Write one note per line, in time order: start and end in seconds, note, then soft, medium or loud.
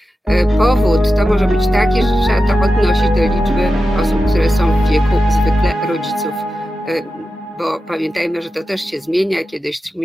0.26 1.24 G#1 medium
0.26 1.25 D#3 medium
0.26 3.21 G#3 medium
0.26 0.51 G#3 medium
0.26 1.25 B3 medium
0.26 1.25 G#4 medium
0.26 1.27 D#5 medium
0.51 0.75 D#4 medium
0.76 1.00 G#3 medium
1.00 1.24 G#4 medium
1.26 2.23 F#1 medium
1.26 2.24 C#3 medium
1.26 1.50 F#3 medium
1.26 2.25 A#3 medium
1.26 2.24 F#4 medium
1.26 2.02 F#5 medium
1.50 1.74 F#4 medium
1.75 1.99 F#3 medium
2.00 2.24 A#3 medium
2.00 2.28 G#5 loud
2.25 3.22 G#1 medium
2.25 3.24 D#3 medium
2.25 2.49 G#3 medium
2.25 3.24 B3 medium
2.25 3.24 G#4 medium
2.25 2.52 A#5 loud
2.50 2.64 G#4 medium
2.50 3.99 G#5 loud
2.75 2.89 G#3 medium
2.99 3.23 B4 medium
3.24 4.22 D#1 medium
3.24 4.23 C#3 medium
3.24 3.48 G3 medium
3.24 4.23 G3 medium
3.24 4.23 A#3 medium
3.24 4.23 D#4 medium
3.49 3.73 C#4 medium
3.74 3.98 G3 medium
3.99 4.22 D#4 loud
4.23 5.69 G#1 loud
4.23 7.75 D#3 medium
4.23 4.47 G#3 medium
4.23 7.75 G#3 medium
4.23 7.75 B3 medium
4.23 7.75 G#4 loud
4.23 7.75 G#5 loud